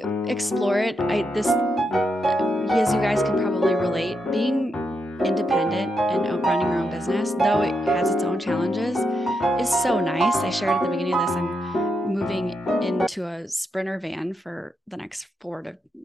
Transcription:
0.03 G#2 G#3
0.51 G#3 B3 F#4
0.98 C#2 F3
1.44 A#3 B3 C#4 D#4 F4 F5
1.77 G#5
1.91 F#2 A#4 D#5 F#5
2.23 C#5 D#5 G#5
2.39 F#3 G#3 A#3 D#4
2.69 A#4 D#5 F#5
2.86 C#2 C#3
3.15 G#4 A#4 D#5
3.33 F#3 G#3 A#3 D#4
3.62 F4 G#4 C#5
3.79 A#1
4.26 G#3 A#3 C4 C#4
4.74 D#2
5.19 G3 C4 C#4 D#4 F4 D#5
5.50 A#4 C5 G5
5.66 G#2
5.97 C5 D#5 G#5
6.13 G#3 A#3 C4 G4
6.44 D#5 G5 A#5
6.61 D#2
7.07 G#3 A#3 C4 G4
7.39 C#5 F5 G#5
7.54 D#2 D#3
7.87 G#4 C#5 F5
8.01 G#3 C#4 D#4 F4 F#4
8.47 G#2 C4
8.95 G#3 A#3 C4 F#4 F#5
9.26 A#5
9.40 C#2 C5 F5 G#5
9.72 F5 A#5
9.87 C4 C#4 F4
10.19 F5 G#5 C6
10.34 G#1
10.66 F5 G#5 C#6
10.80 C4 C#4 F4
11.13 G#5 B5 D#6
11.27 F2
11.74 G#3 D#4 F4
12.21 A#1
12.66 G#3 A#3 B3 D4 D#5
13.00 A#4 C#5 F#5

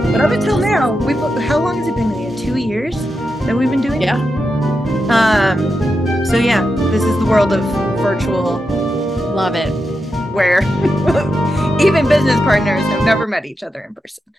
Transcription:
0.03 G#1 G#3 C4 D#4 F4 G#4 F5 F6, concert bass drum, snare
0.28 D#4 D#5 D#6, snare
0.51 G#1 C4 D4 D5 D6, concert bass drum
0.75 C4 C5 C6, snare
0.99 A#1 A#3 D#4 G4 A#4 A#5, concert bass drum, snare
1.48 A#1, concert bass drum, snare
1.72 snare
1.84 snare
1.96 A#1 A#3 D4 F4, concert bass drum, snare
2.44 A#1, concert bass drum, snare
2.91 D#2 G3 D#4 G4 G5, concert bass drum, snare, crash
3.16 A#3 D#4 G4 A#4 A#5
3.40 A#1 C4 C5 C6, concert bass drum, snare
3.64 A#3 D#4 G4 A#4 A#5, snare
3.76 snare
3.88 D2 B3 D4 D5 D6, concert bass drum, snare
4.12 B3 C4 F4 G4 C5 C6, snare
4.36 D2 D4 D5 D6, concert bass drum
4.60 B3 F4 G4 B4 B5, snare
4.84 C2 C4 D#4 C5 C6, concert bass drum, snare
5.08 C4 D#4 G4 D#5 D#6
5.32 G1 F4 F5 F6, concert bass drum, snare
5.56 C4 D#4 G4 D#5 D#6, snare
5.69 snare
5.80 F2 C4 G#4 G#5 G#6, concert bass drum, snare
6.05 C4 D#4 G4 G#4 G5 G6, snare
6.28 C2 A#3 F4 F5 F6, concert bass drum
6.52 C4 D#4 G#4 D#5 D#6, snare
6.77 F2 A3 D4 D5 D6, concert bass drum, snare, crash
7.00 C4 D#4 A4 C5 C6
7.25 C2 A#3 D4 A#4 A#5, concert bass drum, snare
7.48 A3 C4 D#4 A4 A5, snare
7.60 snare
7.72 A#1 G3 G4 G5, concert bass drum, snare
7.96 A#3 D#4 A#4 A#5, snare
8.20 A#1 C4 C5 C6, concert bass drum
8.44 A#3 D4 G#4 A#4 D5 D6, snare
8.68 D#2 A#3 D4 D5 D6, concert bass drum, snare
8.93 A#3 G4 A#4
9.16 A#1 D#4 D#5 D#6, concert bass drum, snare
9.40 A#3 G4 A#4, snare
9.52 snare
9.65 D#2, concert bass drum, snare
9.88 A#3 G4 A#4
10.12 A#1 A#4 A#5, concert bass drum, snare
10.36 A#3 G4 A#4 G5
10.60 G1 G3 D#4 A#4 A#5, concert bass drum, snare, crash
10.84 A#3 D#4 A#4 D5 D6, snare
10.96 snare
11.08 G1 C5 C6, concert bass drum, snare
11.32 A#3 D#4 A#4 A#5, snare
11.44 snare
11.56 G1 D#5 D#6, concert bass drum, snare
11.80 A#3 D#4 A#4 D5 D6, snare
12.04 G1 C5 C6, concert bass drum, snare
12.16 snare
12.28 A#3 D#4 A#4 A#5, snare
12.52 G#1 G#3 D#4 G#4 G#5, concert bass drum, snare
12.76 D#4 G#4 C5 C6, snare
12.88 snare
13.00 D#2, concert bass drum, snare

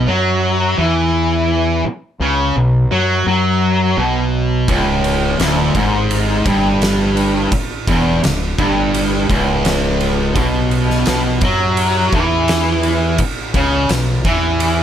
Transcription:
0.07 F#2 F#3
0.78 E2 E3
1.84 muted fingered electric bass stroke, muted distorted electric guitar stroke
2.20 C#2 C#3
2.56 B1 B2
2.91 F#2 F#3
3.26 F#2 F#3
3.97 B1 B2
4.68 C#1 C#2, kick, ride
5.04 ride
5.39 D1 D2, snare, ride
5.75 G#1 G#2, kick, ride
6.11 ride
6.46 G1 G2, kick, ride
6.82 snare, ride
7.17 ride
7.52 muted fingered electric bass stroke, muted distorted electric guitar stroke, kick, ride
7.88 E1 E2, kick, ride
8.24 C#1 C#2, snare, ride
8.58 G1 G2, kick, ride
8.94 ride
9.29 C#1 C#2, kick, ride
9.65 snare, ride
10.01 ride
10.35 B1 B2, kick, ride
10.71 ride
10.90 snare
11.06 B1 B2, snare, ride
11.41 F#2 F#3, kick, ride
11.77 ride
12.12 E2 E3, kick, ride
12.48 snare, ride
12.83 ride
13.18 muted fingered electric bass stroke, muted distorted electric guitar stroke, kick, ride
13.54 C#2 C#3, kick, ride
13.89 B1 B2, snare, ride
14.25 E2 E3, kick, ride
14.60 ride

